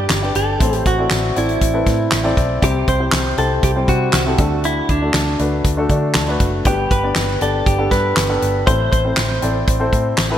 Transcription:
Already playing: grand piano G2 G3 D4 G4 B4 D5 E5, clean electric guitar G4
0.09 fingered electric bass G1, snare, clap, closed hi-hat
0.22 grand piano D4 G4 B4 D5
0.35 fingered electric bass G1, clean electric guitar A4, closed hi-hat
0.60 fingered electric bass A1, grand piano A2 C4 E4 A4 C5, kick, closed hi-hat
0.73 closed hi-hat
0.85 fingered electric bass A1, clean electric guitar F#4, kick, closed hi-hat
0.98 grand piano C4 E4 A4 D5
1.10 fingered electric bass A1, snare, clap, closed hi-hat
1.36 fingered electric bass A1, grand piano C4 E4 A4 D5, clean electric guitar E4, closed hi-hat
1.49 closed hi-hat
1.61 fingered electric bass A1, kick, closed hi-hat
1.74 grand piano C4 E4 A4 B4
1.86 fingered electric bass A2, kick, snare, closed hi-hat
2.12 fingered electric bass A1, snare, clap, closed hi-hat
2.24 grand piano C4 E4 A4 D5
2.37 fingered electric bass B1, kick, closed hi-hat
2.62 fingered electric bass C2, grand piano C3 C4 E4 G4 C5, clean electric guitar G4, kick, closed hi-hat
2.88 fingered electric bass C2, clean electric guitar C5, kick, closed hi-hat
2.99 grand piano C4 E4 G4 C5
3.12 fingered electric bass C2, snare, clap, closed hi-hat
3.38 fingered electric bass C2, grand piano C4 E4 G4 C5, clean electric guitar A4, closed hi-hat
3.63 fingered electric bass C2, clean electric guitar G4, kick, closed hi-hat
3.76 grand piano G3 C4 E4 C5
3.88 fingered electric bass C3, clean electric guitar F#4, kick, closed hi-hat
4.13 fingered electric bass C2, snare, clap, closed hi-hat
4.26 grand piano C4 E4 G4 A4
4.38 fingered electric bass D2, grand piano D3 A3 D4 F#4 A4, kick, closed hi-hat
4.64 clean electric guitar E4, closed hi-hat
4.89 fingered electric bass D2, clean electric guitar D4, kick, closed hi-hat
5.02 grand piano A3 D4 F#4 A4
5.14 fingered electric bass D2, snare, clap, closed hi-hat
5.39 fingered electric bass D2, grand piano A3 D4 F#4 B4, closed hi-hat
5.64 fingered electric bass D2, kick, closed hi-hat
5.77 grand piano A3 D4 F#4 A4
5.89 fingered electric bass D3, grand piano D5, kick, closed hi-hat
6.14 fingered electric bass D2, grand piano A5, snare, clap, closed hi-hat
6.28 grand piano A3 D4 F#4 B4
6.40 fingered electric bass F#1, kick, closed hi-hat
6.65 fingered electric bass G1, grand piano G2 B3 D4 G4 B4, clean electric guitar G4, kick, closed hi-hat
6.91 fingered electric bass G1, clean electric guitar B4, kick, closed hi-hat
7.03 grand piano B3 D4 G4 D5
7.15 fingered electric bass G1, snare, clap, closed hi-hat
7.41 fingered electric bass G1, grand piano B3 D4 G4 D5, clean electric guitar A4, closed hi-hat
7.66 fingered electric bass G1, clean electric guitar G4, kick, closed hi-hat
7.78 grand piano B3 D4 G4 A4
7.91 fingered electric bass G2, clean electric guitar B4, kick, snare, closed hi-hat
8.17 fingered electric bass G1, snare, clap, closed hi-hat
8.29 grand piano B3 D4 G4 A4
8.42 fingered electric bass G1, closed hi-hat
8.66 fingered electric bass A1, grand piano A2 C4 E4 A4 C5, clean electric guitar C5, kick, closed hi-hat
8.92 fingered electric bass A1, clean electric guitar C5, kick, closed hi-hat
9.05 grand piano C4 E4 A4 C5
9.17 fingered electric bass A1, snare, clap, closed hi-hat
9.42 fingered electric bass A1, grand piano C4 E4 A4 D5, closed hi-hat
9.67 fingered electric bass A1, kick, closed hi-hat
9.80 grand piano C4 E4 A4 C5
9.93 fingered electric bass A2, kick, closed hi-hat
10.18 fingered electric bass A1, snare, clap, closed hi-hat
10.30 grand piano C4 E4 A4 B4

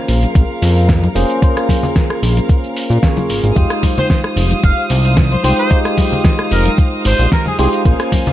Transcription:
Already playing: tine electric piano A#3 C#4 F4 G#4 C5, violin section A#4 F5
0.08 analog synth bass A#1, open hi-hat, shaker
0.23 closed hi-hat, high conga, shaker
0.35 analog synth bass A#1, kick, closed hi-hat, shaker
0.62 analog synth bass F2, open hi-hat, shaker
0.77 shaker
0.89 kick, snare, closed hi-hat, shaker
1.03 high conga, shaker
1.15 analog synth bass F1, tine electric piano A#3 C#4 F4 G#4 C5, open hi-hat, shaker
1.30 closed hi-hat, shaker
1.41 tine electric piano A#3 C#4 F4 G#4 C5, kick, closed hi-hat, shaker
1.57 cross-stick, closed hi-hat, shaker
1.69 kick, open hi-hat, high conga, shaker
1.83 low conga, shaker
1.96 kick, snare, closed hi-hat, shaker
2.10 cross-stick
2.23 analog synth bass A#1, open hi-hat, shaker
2.37 closed hi-hat, high conga, shaker
2.49 kick, closed hi-hat, shaker
2.64 shaker
2.77 open hi-hat, shaker
2.90 analog synth bass A#2, shaker
3.02 tine electric piano A#3 C#4 F4 G#4 C#5, kick, snare, closed hi-hat, shaker
3.17 high conga, low conga, shaker
3.29 analog synth bass G#1, open hi-hat, shaker
3.44 analog synth bass G#1, closed hi-hat, shaker
3.55 analog synth bass F1, tine electric piano G#3 D#4 F4 G4 C5, violin section C5 F5 D#6, kick, closed hi-hat, shaker
3.70 cross-stick, closed hi-hat, shaker
3.83 kick, open hi-hat, high conga, shaker
3.97 trumpet section C5, low conga, shaker
4.10 trumpet section C5, kick, snare, closed hi-hat, shaker
4.24 cross-stick
4.36 analog synth bass F1, open hi-hat, shaker
4.51 closed hi-hat, high conga, shaker
4.63 analog synth bass F1, trumpet section F5, kick, closed hi-hat, shaker
4.90 analog synth bass C2, open hi-hat, shaker
5.05 shaker
5.17 kick, snare, closed hi-hat, shaker
5.31 trumpet section C5, high conga, shaker
5.43 analog synth bass C2, tine electric piano G#3 D#4 F4 G4 C5, trumpet section C5, open hi-hat, shaker
5.58 trumpet section C5, closed hi-hat, shaker
5.69 tine electric piano G#3 D#4 F4 G4 C5, kick, closed hi-hat, shaker
5.85 cross-stick, closed hi-hat, shaker
5.98 kick, open hi-hat, high conga, shaker
6.12 low conga, shaker
6.25 kick, snare, closed hi-hat, shaker
6.39 cross-stick
6.51 analog synth bass F1, trumpet section A#4, open hi-hat, shaker
6.65 closed hi-hat, high conga, shaker
6.78 kick, closed hi-hat, shaker
7.05 analog synth bass G#1, trumpet section C5, open hi-hat, shaker
7.19 analog synth bass A#1, shaker
7.32 trumpet section A#4, kick, snare, closed hi-hat, shaker
7.46 trumpet section G#4, high conga, low conga, shaker
7.58 analog synth bass C2, tine electric piano G#3 D#4 F4 G4 C5, trumpet section G#4, open hi-hat, shaker
7.73 closed hi-hat, shaker
7.85 analog synth bass A#1, tine electric piano A#3 C#4 F4 G#4 C5, violin section A#4 G#5, kick, closed hi-hat, shaker
8.00 cross-stick, closed hi-hat, shaker
8.12 kick, open hi-hat, high conga, shaker
8.27 low conga, shaker

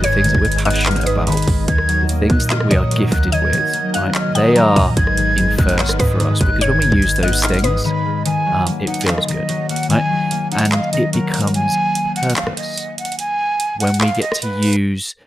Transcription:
Already playing: harp D#3 G#3 B3 D#4, analog synth pad G#3 D#4 B4 D#5
0.04 808-style bass F#1, harp G#2, synth pluck C#5, flute G#6, closed hi-hat
0.19 808-style bass G#1
0.24 harp D#3, closed hi-hat
0.34 808-style bass G#1, kick
0.45 harp G#3, closed hi-hat
0.52 closed hi-hat
0.58 closed hi-hat
0.65 harp B3, synth pluck D#5, flute F#6, closed hi-hat
0.70 closed hi-hat
0.76 closed hi-hat
0.81 closed hi-hat
0.86 harp D#4, flute F6, clap, closed hi-hat
0.91 closed hi-hat
0.96 closed hi-hat
1.01 closed hi-hat
1.06 harp G#2, synth pluck B4, flute D#6, closed hi-hat
1.27 harp D#3, flute B5, closed hi-hat
1.32 closed hi-hat
1.37 closed hi-hat
1.42 closed hi-hat
1.48 808-style bass G#1, harp G#3, kick, open hi-hat
1.68 808-style bass D#2, harp D#3, analog synth pad F#3 A#4 D#5, flute G#6, kick, closed hi-hat
1.78 cross-stick
1.89 harp F#3, closed hi-hat
2.09 harp A#3, closed hi-hat
2.30 808-style bass A#2, harp D#4, flute F#6, kick, closed hi-hat
2.40 closed hi-hat
2.50 harp D#5, synth pluck D#5, flute F6, clap, closed hi-hat
2.60 cross-stick
2.71 808-style bass A#2, harp D#3, synth pluck C#5, flute D#6, kick, closed hi-hat
2.91 harp F#3, closed hi-hat
3.12 808-style bass D#2, harp A#3, flute F#6, kick, closed hi-hat
3.32 harp D#3, synth pluck D#5, flute G#6, closed hi-hat
3.53 harp F#3, 808-style bass F#3, closed hi-hat
3.73 harp A#3, closed hi-hat
3.94 harp D#4, synth pluck F5, flute F#6, closed hi-hat
4.14 harp D#5, flute F6, clap, closed hi-hat
4.35 harp D#3, synth pluck F#5, flute D#6, closed hi-hat
4.55 harp F#3, flute A#5, closed hi-hat
4.76 808-style bass A#2, harp A#3, synth pluck D#5, kick, open hi-hat
4.97 808-style bass G#1, harp G#2, analog synth pad G#3 D#4 B4, flute G#6, kick, closed hi-hat
5.07 cross-stick
5.17 harp D#3, closed hi-hat
5.38 harp G#3, closed hi-hat
5.58 808-style bass G#1, harp B3, flute F#6, kick, closed hi-hat
5.69 closed hi-hat
5.79 808-style bass A#1, harp D#4, synth pluck C#5, flute F6, clap, closed hi-hat
5.89 808-style bass G#1, cross-stick
5.99 808-style bass G#2, harp G#2, synth pluck B4, flute D#6, kick, closed hi-hat
6.20 harp D#3, closed hi-hat
6.41 808-style bass G#1, harp G#3, flute F#6, kick, closed hi-hat
6.61 808-style bass F#1, harp G#2, synth pluck C#5, flute G#6, closed hi-hat
6.77 808-style bass G#1
6.82 harp D#3, closed hi-hat
6.92 808-style bass G#1, kick
7.02 harp G#3, closed hi-hat
7.09 closed hi-hat
7.16 closed hi-hat
7.23 harp B3, synth pluck D#5, flute F#6, closed hi-hat
7.28 closed hi-hat
7.33 closed hi-hat
7.38 closed hi-hat
7.43 harp D#4, flute F6, clap, closed hi-hat
7.49 closed hi-hat
7.54 closed hi-hat
7.59 closed hi-hat
7.64 harp G#2, synth pluck B4, flute D#6, closed hi-hat
7.84 harp D#3, flute B5
8.05 harp G#3
8.26 harp D#3, flute G#5, closed hi-hat
8.46 harp F#3
8.67 harp A#3, closed hi-hat
8.87 harp D#4, flute F#5, closed hi-hat
8.94 closed hi-hat
9.01 closed hi-hat
9.08 harp D#5, flute F5, clap, closed hi-hat
9.18 cross-stick
9.28 harp D#3, flute D#5, closed hi-hat
9.49 harp F#3, closed hi-hat
9.69 harp A#3, flute F#5, closed hi-hat
9.76 closed hi-hat
9.83 closed hi-hat
9.90 harp D#3, flute G#5, closed hi-hat
10.10 harp F#3
10.31 harp A#3, closed hi-hat
10.52 harp D#4, flute F#5, closed hi-hat
10.58 closed hi-hat
10.65 closed hi-hat
10.72 harp D#5, flute F5, clap, closed hi-hat
10.93 harp D#3, flute D#5, closed hi-hat
11.13 harp F#3, flute A#4, closed hi-hat
11.34 harp A#3, closed hi-hat, open hi-hat
11.41 closed hi-hat
11.47 closed hi-hat
11.54 flute G#5, closed hi-hat
11.95 closed hi-hat
12.16 flute F#5, closed hi-hat
12.23 closed hi-hat
12.30 closed hi-hat
12.36 flute F5, clap, closed hi-hat
12.47 cross-stick
12.57 flute D#5, closed hi-hat
12.77 closed hi-hat
12.98 flute F#5, closed hi-hat
13.05 closed hi-hat
13.12 closed hi-hat
13.19 flute G#5, closed hi-hat
13.60 closed hi-hat
13.80 flute F#5, closed hi-hat
13.87 closed hi-hat
13.94 closed hi-hat
14.01 flute F5, clap, closed hi-hat
14.08 closed hi-hat
14.15 closed hi-hat
14.21 flute D#5, closed hi-hat
14.32 cross-stick
14.42 flute B4, closed hi-hat
14.63 closed hi-hat, open hi-hat
14.73 closed hi-hat

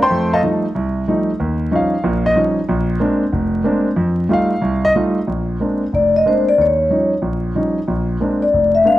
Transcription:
0.02 grand piano C5 G5 A5 C6
0.10 grand piano F2 A3
0.33 grand piano A4 D#5 F5 A5
0.43 grand piano F3 G3 A3 D#4
0.75 grand piano C2
1.08 grand piano F3 G3 A3 D#4
1.40 grand piano D#2
1.71 grand piano F3 G3 C#4 D#4
1.76 grand piano F5
2.04 grand piano A#1 A#2
2.26 grand piano D#5
2.36 grand piano F3 G3 C#4 D#4
2.69 grand piano A#1
3.00 grand piano G#3 A#3 C4 D4
3.33 grand piano F1
3.64 grand piano G#3 A#3 C4 D4
3.96 grand piano F2
4.29 grand piano G3 A3 D#4 F4
4.33 grand piano F5
4.62 grand piano C2
4.85 grand piano D#5
4.96 grand piano G3 A3 D#4 F4
5.27 grand piano A#1
5.60 grand piano G#3 A#3 C4 D4
5.93 grand piano F1, vibraphone D5
6.16 vibraphone D#5
6.26 grand piano G#3 A#3 C4 D4, vibraphone C5
6.49 vibraphone D5
6.58 grand piano D#2, vibraphone C#5
6.90 grand piano F3 G3 C#4 D#4
7.22 grand piano A#1
7.55 grand piano F3 G3 C#4 D#4
7.88 grand piano A#1
8.21 grand piano G#3 A#3 C4 D4
8.42 vibraphone D5
8.53 grand piano F1
8.75 vibraphone E5
8.84 grand piano G#3 A#3 C4 D4, vibraphone F5

